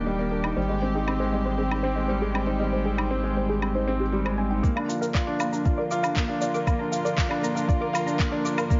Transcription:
0.00 0.54 D#1 medium
0.00 4.59 D#3 medium
0.00 0.06 G3 medium
0.00 0.52 G3 medium
0.00 0.19 A#3 medium
0.00 0.53 A#3 medium
0.00 0.31 D4 medium
0.00 0.44 D#4 medium
0.00 4.59 G4 medium
0.06 0.18 G3 medium
0.06 0.10 D#5 medium
0.19 0.26 A#3 medium
0.19 0.28 D5 medium
0.31 0.39 D4 medium
0.31 0.35 A#4 medium
0.44 0.56 D#4 medium
0.44 0.48 G5 medium
0.44 low woodblock medium
0.56 4.61 G#1 medium
0.56 0.69 G3 medium
0.56 4.60 C4 medium
0.56 0.66 C5 medium
0.69 0.77 G#3 medium
0.69 0.73 D#5 medium
0.82 0.90 C4 medium
0.82 0.92 C5 medium
0.95 1.07 D#4 medium
0.95 0.99 G#4 medium
1.07 1.20 C4 medium
1.07 1.11 G5 medium
1.07 low woodblock medium
1.20 1.28 G#3 medium
1.20 1.30 C5 medium
1.32 1.45 G3 medium
1.32 1.37 D#5 medium
1.45 1.58 G#3 medium
1.45 1.55 C5 medium
1.58 1.70 C4 medium
1.58 1.62 G#4 medium
1.71 1.83 D#4 medium
1.71 1.75 G5 medium
1.71 low woodblock medium
1.83 1.96 C4 medium
1.83 1.93 C5 loud
1.96 2.09 G#3 medium
1.96 2.00 D#5 medium
2.08 2.21 G3 medium
2.08 2.18 C5 medium
2.22 2.29 G#3 medium
2.22 2.26 G#4 medium
2.34 2.42 C4 medium
2.34 2.38 G5 medium
2.34 low woodblock medium
2.47 2.59 D#4 medium
2.47 2.57 C5 medium
2.59 2.72 G3 medium
2.59 2.64 D#5 medium
2.72 2.80 G#3 medium
2.72 2.82 C5 medium
2.85 2.93 C4 medium
2.85 2.89 G#4 medium
2.98 3.10 D#4 medium
2.98 3.02 G5 medium
2.98 low woodblock medium
3.11 3.23 C4 medium
3.11 3.20 C5 medium
3.24 3.31 G#3 medium
3.24 3.28 D#5 medium
3.37 3.49 G3 medium
3.37 3.46 C5 medium
3.49 3.62 G#3 medium
3.49 3.53 G#4 loud
3.62 3.74 C4 medium
3.62 3.66 G5 medium
3.62 low woodblock medium
3.75 3.87 D#4 medium
3.75 3.84 C5 medium
3.87 4.00 C4 medium
3.87 3.91 C5 medium
4.00 4.12 G#3 medium
4.00 4.04 G4 medium
4.12 4.25 G3 medium
4.12 4.19 G4 medium
4.25 4.33 G#3 medium
4.25 4.32 C5 medium
4.25 low woodblock medium
4.38 4.46 C4 medium
4.38 4.42 G#5 medium
4.50 4.63 D#4 medium
4.50 4.57 G5 medium
4.63 8.80 A#1 medium
4.63 8.80 D3 medium
4.63 8.80 F3 medium
4.63 8.80 A#3 medium
4.63 4.76 A#3 medium
4.63 8.80 F4 medium
4.63 8.80 A#4 medium
4.63 4.67 D6 medium
4.63 kick medium
4.63 shaker soft
4.76 4.83 D4 medium
4.76 4.86 F5 medium
4.76 low woodblock medium
4.89 4.96 F4 medium
4.89 4.93 A#5 medium
4.89 shaker medium
5.01 5.14 A#4 medium
5.01 5.11 F5 medium
5.01 shaker soft
5.14 5.27 F4 medium
5.14 5.18 D5 medium
5.14 kick medium
5.14 clap medium
5.14 shaker soft
5.27 5.35 D4 medium
5.27 5.31 D6 medium
5.40 5.52 A#3 medium
5.40 5.49 F5 loud
5.40 low woodblock medium
5.40 shaker medium
5.53 5.65 D4 medium
5.53 5.56 A#5 medium
5.53 shaker soft
5.65 5.78 F4 medium
5.65 5.75 F5 medium
5.65 kick medium
5.65 shaker soft
5.78 5.91 A#4 medium
5.78 5.82 D5 medium
5.91 6.03 F4 medium
5.91 5.95 D6 medium
5.91 shaker medium
6.03 6.16 D4 medium
6.03 6.13 F5 medium
6.03 low woodblock medium
6.03 shaker soft
6.16 6.29 A#3 medium
6.16 6.20 A#5 medium
6.16 kick medium
6.16 clap medium
6.16 shaker soft
6.29 6.36 D4 medium
6.29 6.38 F5 medium
6.42 6.50 F4 medium
6.42 6.45 D5 medium
6.42 shaker medium
6.54 6.67 A#4 medium
6.54 6.58 D6 medium
6.54 shaker soft
6.67 6.79 A#3 medium
6.67 6.76 F5 medium
6.67 kick medium
6.67 low woodblock medium
6.67 shaker soft
6.79 6.87 D4 medium
6.79 6.83 A#5 medium
6.92 7.00 F4 medium
6.92 7.02 F5 medium
6.92 shaker medium
7.05 7.17 A#4 medium
7.05 7.09 D5 loud
7.05 shaker soft
7.17 7.30 F4 medium
7.17 7.22 D6 medium
7.17 kick loud
7.17 clap medium
7.17 shaker soft
7.29 7.37 D4 medium
7.29 7.40 F5 medium
7.29 low woodblock medium
7.42 7.55 A#3 medium
7.42 7.47 A#5 medium
7.42 shaker medium
7.55 7.68 D4 medium
7.55 7.65 F5 medium
7.55 shaker soft
7.68 7.80 F4 medium
7.68 7.73 D5 loud
7.68 kick loud
7.68 shaker soft
7.81 7.93 A#4 medium
7.81 7.85 D6 medium
7.93 8.06 F4 loud
7.93 8.03 F5 loud
7.93 low woodblock medium
7.93 shaker medium
8.06 8.19 D4 medium
8.06 8.11 A#5 medium
8.06 shaker soft
8.19 8.31 A#3 medium
8.19 8.29 F5 medium
8.19 kick loud
8.19 clap medium
8.19 shaker soft
8.31 8.39 D4 medium
8.31 8.36 D5 medium
8.45 8.52 F4 medium
8.45 8.49 D6 medium
8.45 shaker medium
8.58 8.70 A#4 medium
8.58 8.67 F5 medium
8.58 low woodblock medium
8.58 shaker soft
8.70 8.80 A#3 medium
8.70 8.74 A#5 medium
8.70 kick loud
8.70 shaker soft

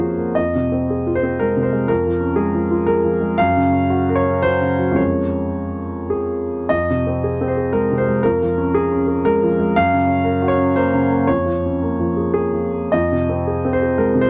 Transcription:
0.00 0.30 F2 soft
0.00 0.37 F3 soft
0.00 0.17 A#3 soft
0.00 0.38 C#4 soft
0.00 0.37 F4 soft
0.00 0.38 F#4 medium
0.00 0.37 G#4 medium
0.00 0.38 A#4 medium
0.00 0.37 C5 medium
0.00 0.37 C#5 medium
0.17 0.36 A#3 soft
0.35 1.86 F2 soft
0.35 1.13 D#5 medium
0.55 0.82 C3 soft
0.72 0.99 C4 soft
0.90 1.16 G#4 soft
1.07 1.33 F4 soft
1.15 1.40 C5 medium
1.23 1.50 C4 soft
1.39 1.67 G#3 soft
1.39 1.65 A#4 medium
1.57 1.83 C3 soft
1.63 1.89 C5 medium
1.73 1.89 G#3 soft
1.88 3.36 F2 medium
1.88 2.38 A#4 medium
2.07 2.32 F3 soft
2.21 2.47 C#4 soft
2.36 2.64 G#3 soft
2.36 2.87 G#4 medium
2.54 2.81 F3 soft
2.71 2.98 F4 soft
2.86 3.16 G#3 soft
2.86 3.40 A#4 medium
3.04 3.33 F3 soft
3.21 3.40 G#3 soft
3.38 4.93 F#2 medium
3.38 4.17 F5 medium
3.57 3.85 C#3 soft
3.73 4.02 C#4 soft
3.90 4.19 F#4 medium
4.09 4.37 A#4 medium
4.15 4.43 C#5 medium
4.26 4.55 C#4 soft
4.42 4.72 F#3 soft
4.42 4.97 C5 medium
4.61 4.90 C#3 soft
4.79 4.98 F#3 soft
4.91 6.63 F2 soft
4.91 6.64 G#3 soft
4.91 6.64 C#4 soft
4.96 6.65 A#4 soft
4.96 6.10 C#5 medium
6.10 6.70 G#4 medium
6.69 8.20 F2 medium
6.69 7.48 D#5 medium
6.90 7.17 C3 soft
7.07 7.34 C4 soft
7.24 7.50 G#4 soft
7.41 7.68 C4 soft
7.48 7.73 C5 medium
7.57 7.84 G#4 soft
7.73 8.00 G#3 soft
7.73 7.98 A#4 medium
7.92 8.18 C3 soft
7.98 8.23 C5 medium
8.08 8.24 G#3 soft
8.23 9.72 F2 medium
8.23 8.74 A#4 medium
8.42 8.68 F3 soft
8.58 8.84 C#4 soft
8.74 9.06 G#4 medium
8.92 9.18 C#4 soft
9.08 9.34 G#4 soft
9.25 9.52 G#3 medium
9.25 9.76 A#4 medium
9.43 9.70 F3 medium
9.60 9.77 G#3 soft
9.76 11.23 F#2 medium
9.76 10.50 F5 loud
9.93 10.19 C#3 soft
10.07 10.34 C#4 medium
10.24 10.51 A#4 medium
10.42 10.68 F#4 medium
10.48 10.74 C#5 medium
10.58 10.85 C#4 soft
10.76 11.03 A#3 medium
10.76 11.27 C5 medium
10.93 11.20 C#3 soft
11.12 11.28 A#3 soft
11.27 12.89 F2 soft
11.27 12.34 C#5 medium
11.46 11.74 F3 soft
11.66 11.93 C#4 soft
11.82 12.10 A#3 soft
12.00 12.27 F3 soft
12.17 12.32 G#4 soft
12.34 12.65 A#3 soft
12.34 12.92 G#4 medium
12.53 12.85 F3 soft
12.73 12.92 A#3 soft
12.92 14.30 F2 medium
12.92 13.72 D#5 medium
13.12 13.40 C3 soft
13.29 13.57 C4 soft
13.47 13.74 G#4 soft
13.65 13.91 C4 soft
13.73 13.97 C5 medium
13.83 14.08 G#4 soft
13.98 14.24 G#3 soft
13.98 14.22 A#4 medium
14.15 14.30 C3 soft
14.21 14.30 C5 medium

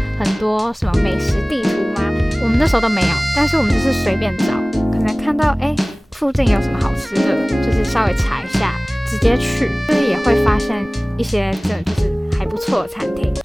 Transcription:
0.00 0.22 G#1 medium
0.00 0.19 A#3 medium
0.00 0.20 C4 medium
0.00 0.21 D#4 medium
0.00 0.21 G#4 medium
0.00 0.62 C5 medium
0.25 snare loud
0.25 closed hi-hat loud
0.59 closed hi-hat medium
0.82 0.93 D2 medium
0.82 kick medium
0.93 1.45 C#2 loud
0.93 1.45 G#3 medium
0.93 1.46 A#3 medium
0.93 1.46 D#4 medium
0.93 1.47 F4 medium
0.93 kick loud
0.93 closed hi-hat medium
0.97 1.33 A#4 medium
1.28 1.99 C#5 medium
1.28 kick medium
1.28 closed hi-hat medium
1.62 1.90 G#3 medium
1.62 1.90 A#3 medium
1.62 1.91 D#4 medium
1.62 1.91 F4 medium
1.62 snare loud
1.62 closed hi-hat medium
1.96 2.29 D#2 medium
1.96 2.95 G#3 medium
1.96 2.96 A#3 medium
1.96 2.96 D#4 medium
1.96 2.97 F4 medium
1.96 2.36 D#5 medium
1.96 closed hi-hat medium
2.20 kick medium
2.31 2.63 C#2 medium
2.31 3.74 F5 loud
2.31 closed hi-hat medium
2.54 kick medium
2.66 kick medium
2.66 closed hi-hat medium
3.01 3.32 C#2 loud
3.01 snare loud
3.01 closed hi-hat loud
3.35 3.67 F#1 medium
3.35 closed hi-hat medium
3.68 4.32 F1 loud
3.68 4.21 A3 medium
3.68 4.22 C4 medium
3.68 4.22 D#4 medium
3.68 4.23 F4 medium
3.68 kick loud
3.68 closed hi-hat medium
3.73 4.08 D#5 loud
4.05 4.75 C5 medium
4.05 closed hi-hat medium
4.38 4.66 A3 medium
4.38 4.66 C4 medium
4.38 4.67 D#4 medium
4.38 4.68 F4 medium
4.38 snare loud
4.38 closed hi-hat medium
4.73 5.05 A1 medium
4.73 5.72 A3 medium
4.73 5.72 C4 medium
4.73 5.73 D#4 medium
4.73 5.73 F4 medium
4.73 closed hi-hat medium
5.08 closed hi-hat medium
5.31 muted fretless electric bass stroke soft
5.42 5.74 F1 loud
5.42 kick loud
5.42 closed hi-hat medium
5.77 snare loud
5.77 closed hi-hat loud
6.12 closed hi-hat medium
6.35 6.46 B1 medium
6.35 kick medium
6.45 6.97 A#1 loud
6.45 6.97 G#3 medium
6.45 6.98 C4 medium
6.45 6.98 C#4 medium
6.45 6.99 F4 medium
6.45 6.85 G#4 medium
6.45 kick loud
6.45 closed hi-hat medium
6.81 7.07 C#5 medium
6.81 kick medium
6.81 closed hi-hat medium
7.05 7.54 A#4 medium
7.14 7.42 G#3 medium
7.14 7.42 C4 medium
7.14 7.43 C#4 medium
7.14 7.43 D#4 medium
7.14 snare loud
7.14 closed hi-hat medium
7.48 7.85 C2 medium
7.48 8.47 G#3 medium
7.48 8.48 C4 medium
7.48 8.48 C#4 medium
7.48 8.49 F4 medium
7.48 closed hi-hat medium
7.53 7.90 G#4 medium
7.72 kick medium
7.85 8.15 A#1 loud
7.85 8.45 A#4 medium
7.85 closed hi-hat loud
8.07 kick medium
8.18 kick medium
8.18 closed hi-hat medium
8.43 8.92 C5 loud
8.53 8.84 A#1 medium
8.53 snare loud
8.53 closed hi-hat loud
8.88 9.19 B1 medium
8.88 9.23 C#5 loud
8.88 closed hi-hat medium
9.21 9.84 A#1 loud
9.21 9.74 G#3 medium
9.21 9.74 C4 medium
9.21 9.75 D4 medium
9.21 9.75 F4 medium
9.21 11.26 D5 loud
9.21 kick medium
9.21 closed hi-hat medium
9.57 closed hi-hat medium
9.90 10.17 G#3 medium
9.90 10.18 C4 medium
9.90 10.19 D4 medium
9.90 10.19 G#4 medium
9.90 snare loud
9.90 closed hi-hat medium
10.24 10.57 C2 loud
10.24 11.23 G#3 medium
10.24 11.23 C4 medium
10.24 11.24 D4 medium
10.24 11.25 G#4 medium
10.24 closed hi-hat medium
10.48 kick medium
10.60 closed hi-hat loud
10.83 muted fretless electric bass stroke medium
10.94 11.26 A#1 medium
10.94 closed hi-hat medium
11.29 11.49 G#1 medium
11.29 closed hi-hat loud
11.53 snare medium
11.63 11.83 F2 medium
11.63 snare loud
11.63 closed hi-hat medium
11.86 11.97 E2 medium
11.86 snare medium
11.98 12.49 D#2 loud
11.98 12.47 G#4 medium
11.98 kick loud
11.98 closed hi-hat medium
12.32 kick medium
12.32 closed hi-hat medium
12.46 12.55 A4 medium
12.56 12.99 A#4 medium
12.67 snare loud
12.67 closed hi-hat medium
13.00 13.41 F#3 soft
13.00 13.41 G#3 soft
13.00 13.41 C#4 soft
13.00 13.41 F4 medium
13.00 13.37 C5 medium
13.00 closed hi-hat medium
13.23 13.35 C#2 medium
13.23 kick medium
13.36 13.41 C#5 medium
13.36 closed hi-hat medium

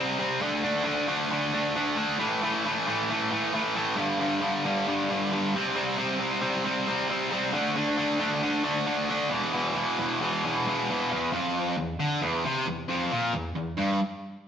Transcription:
0.00 0.17 C3 medium
0.00 0.18 G3 loud
0.00 0.18 C4 loud
0.19 0.40 C3 medium
0.19 0.41 G3 loud
0.19 0.41 C4 loud
0.41 0.63 D3 medium
0.41 0.64 A3 loud
0.41 0.63 D4 loud
0.64 0.83 D3 medium
0.64 0.85 A3 medium
0.64 0.84 D4 loud
0.85 1.07 D3 medium
0.85 1.08 A3 medium
0.85 1.07 D4 medium
1.08 1.29 D3 medium
1.08 1.30 A3 medium
1.08 1.30 D4 loud
1.30 1.52 D3 loud
1.30 1.52 A3 loud
1.30 1.53 D4 loud
1.53 1.75 D3 medium
1.53 1.75 A3 medium
1.53 1.75 D4 loud
1.76 1.95 D3 medium
1.76 1.96 A3 medium
1.76 1.96 D4 loud
1.96 2.18 D3 loud
1.96 2.19 A3 medium
1.96 2.19 D4 medium
2.19 2.42 A2 loud
2.19 2.42 E3 loud
2.19 2.43 A3 loud
2.43 2.64 A2 medium
2.43 2.65 E3 medium
2.43 2.65 A3 loud
2.65 2.86 A2 medium
2.65 2.87 E3 medium
2.65 2.87 A3 medium
2.87 3.09 A2 medium
2.87 3.10 E3 loud
2.87 3.10 A3 loud
3.10 3.30 A2 loud
3.10 3.31 E3 loud
3.10 3.32 A3 loud
3.31 3.53 A2 medium
3.31 3.53 E3 medium
3.31 3.53 A3 loud
3.54 3.74 A2 medium
3.54 3.75 E3 loud
3.54 3.76 A3 loud
3.76 3.97 A2 medium
3.76 3.97 E3 medium
3.76 3.98 A3 loud
3.96 4.19 G2 loud
3.96 4.19 D3 loud
3.96 4.20 G3 loud
4.20 4.40 G2 medium
4.20 4.41 D3 medium
4.20 4.42 G3 medium
4.42 4.64 G2 medium
4.42 4.64 D3 medium
4.42 4.66 G3 medium
4.65 4.86 G2 medium
4.65 4.87 D3 medium
4.65 4.87 G3 loud
4.88 5.08 G2 loud
4.88 5.10 D3 loud
4.88 5.09 G3 loud
5.10 5.31 G2 medium
5.10 5.31 D3 medium
5.10 5.32 G3 loud
5.32 5.53 G2 medium
5.32 5.53 D3 medium
5.32 5.54 G3 loud
5.54 5.74 C3 loud
5.54 5.75 G3 loud
5.54 5.75 C4 loud
5.75 5.97 C3 loud
5.75 5.97 G3 loud
5.75 5.97 C4 loud
5.98 6.18 C3 medium
5.98 6.19 G3 medium
5.98 6.19 C4 medium
6.19 6.40 C3 medium
6.19 6.40 G3 medium
6.19 6.40 C4 loud
6.41 6.63 C3 loud
6.41 6.63 G3 medium
6.41 6.64 C4 loud
6.64 6.86 C3 medium
6.64 6.87 G3 loud
6.64 6.87 C4 loud
6.87 7.08 C3 medium
6.87 7.09 G3 loud
6.87 7.09 C4 loud
7.09 7.30 C3 medium
7.09 7.31 G3 medium
7.09 7.32 C4 medium
7.31 7.52 C3 medium
7.31 7.53 G3 medium
7.31 7.53 C4 loud
7.52 7.74 D3 loud
7.52 7.75 A3 loud
7.52 7.76 D4 loud
7.75 7.96 D3 medium
7.75 7.96 A3 medium
7.75 7.97 D4 medium
7.97 8.18 D3 loud
7.97 8.19 A3 loud
7.97 8.19 D4 loud
8.19 8.41 D3 medium
8.19 8.42 A3 medium
8.19 8.42 D4 loud
8.42 8.63 D3 medium
8.42 8.63 A3 loud
8.42 8.63 D4 loud
8.64 8.85 D3 medium
8.64 8.86 A3 loud
8.64 8.86 D4 medium
8.86 9.08 D3 medium
8.86 9.09 A3 loud
8.86 9.09 D4 loud
9.09 9.30 D3 medium
9.09 9.30 A3 loud
9.09 9.31 D4 loud
9.30 9.52 E2 loud
9.30 9.53 B2 loud
9.30 9.54 E3 loud
9.54 9.73 E2 medium
9.54 9.74 B2 medium
9.54 9.75 E3 loud
9.75 9.97 E2 medium
9.75 9.98 B2 medium
9.75 9.98 E3 medium
9.98 10.19 E2 medium
9.98 10.20 B2 loud
9.98 10.20 E3 loud
10.20 10.43 E2 loud
10.20 10.43 B2 loud
10.20 10.44 E3 loud
10.44 10.66 E2 medium
10.44 10.66 B2 medium
10.44 10.67 E3 loud
10.67 10.89 E2 medium
10.67 10.89 B2 medium
10.67 10.90 E3 loud
10.90 11.09 E2 medium
10.90 11.10 B2 medium
10.90 11.11 E3 loud
11.10 11.32 E2 loud
11.33 11.77 F2 loud
11.78 11.96 E2 medium
12.00 12.21 D3 loud
12.21 12.43 E2 loud
12.44 12.66 C3 loud
12.66 12.84 E2 medium
12.88 13.10 F2 loud
13.11 13.33 A#2 loud
13.33 13.51 E2 medium
13.56 13.74 E2 medium
13.78 14.00 G2 loud

